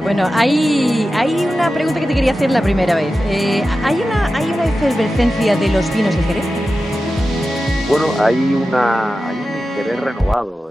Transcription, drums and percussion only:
0.24 shaker soft
0.37 shaker medium
0.50 shaker soft
0.63 shaker soft
0.88 shaker medium
1.13 shaker soft
1.38 shaker medium
1.50 shaker soft
1.63 shaker soft
1.88 shaker medium
2.13 kick loud
2.26 shaker soft
2.39 shaker medium
2.51 mid tom medium
2.51 shaker soft
2.63 kick loud
2.63 shaker soft
2.89 shaker medium
3.14 kick loud
3.14 shaker soft
3.39 shaker medium
3.52 shaker soft
3.64 kick loud
3.64 shaker soft
3.90 shaker medium
4.15 kick loud
4.27 shaker soft
4.40 shaker medium
4.53 shaker soft
4.65 kick loud
4.65 shaker soft
4.91 shaker medium
5.15 kick loud
5.15 shaker soft
5.41 mid tom medium
5.41 shaker medium
5.53 shaker soft
5.66 kick loud
5.66 shaker soft
5.91 shaker medium
6.04 mid tom medium
6.16 kick loud
6.30 shaker soft
6.42 shaker medium
6.55 mid tom medium
6.55 shaker soft
6.67 kick loud
6.67 shaker soft
6.92 shaker medium
7.17 kick loud
7.17 shaker soft
7.43 shaker medium
7.56 shaker soft
7.68 kick loud
7.68 shaker soft
7.93 shaker medium
10.20 kick loud

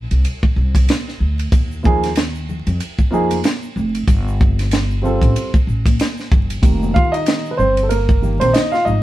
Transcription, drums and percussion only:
0.11 ride soft
0.25 ride medium
0.43 kick medium
0.75 kick medium
0.75 ride medium
0.89 snare loud
0.89 hi-hat pedal soft
0.89 ride medium
1.08 snare soft
1.39 ride medium
1.52 kick loud
1.52 ride medium
1.52 shaker medium
1.71 shaker medium
1.84 kick medium
1.84 high conga soft
1.84 low conga medium
1.84 shaker soft
2.03 snare soft
2.03 ride medium
2.03 shaker soft
2.15 snare loud
2.15 hi-hat pedal medium
2.15 ride medium
2.15 shaker medium
2.35 shaker soft
2.49 low conga medium
2.49 shaker soft
2.67 ride soft
2.67 shaker soft
2.80 ride medium
2.80 shaker medium
2.99 kick medium
2.99 shaker soft
3.13 shaker soft
3.31 ride medium
3.31 high conga medium
3.31 shaker soft
3.44 snare loud
3.44 hi-hat pedal medium
3.44 ride medium
3.44 shaker medium
3.62 shaker soft
3.77 low conga medium
3.77 shaker soft
3.95 ride medium
3.95 shaker soft
4.08 kick medium
4.08 ride medium
4.08 shaker medium
4.28 shaker medium
4.40 kick medium
4.40 high conga soft
4.40 low conga medium
4.40 shaker soft
4.59 snare soft
4.59 ride medium
4.59 shaker soft
4.71 snare medium
4.71 hi-hat pedal medium
4.71 ride medium
4.71 shaker medium
4.91 shaker soft
5.05 low conga medium
5.05 shaker soft
5.21 kick medium
5.21 ride soft
5.21 shaker soft
5.36 ride medium
5.36 shaker medium
5.54 kick medium
5.54 shaker soft
5.69 shaker medium
5.86 kick medium
5.86 ride medium
5.86 high conga medium
5.86 shaker soft
6.00 snare medium
6.00 hi-hat pedal soft
6.00 ride medium
6.00 shaker medium
6.18 snare soft
6.18 shaker soft
6.32 kick loud
6.32 low conga medium
6.32 shaker soft
6.50 ride medium
6.50 shaker soft
6.63 kick medium
6.63 ride medium
6.63 shaker medium
6.83 high conga medium
6.83 shaker medium
6.95 kick medium
6.95 shaker soft
7.14 ride medium
7.14 shaker soft
7.26 snare loud
7.26 hi-hat pedal medium
7.26 ride medium
7.26 shaker medium
7.45 shaker soft
7.59 low conga medium
7.59 shaker soft
7.77 ride soft
7.77 shaker soft
7.90 ride medium
7.90 shaker medium
8.09 kick medium
8.09 high conga soft
8.09 shaker soft
8.23 shaker medium
8.41 ride medium
8.41 high conga medium
8.41 shaker soft
8.54 snare loud
8.54 hi-hat pedal medium
8.54 ride medium
8.54 shaker medium
8.72 snare soft
8.72 shaker soft
8.87 low conga medium
8.87 shaker soft

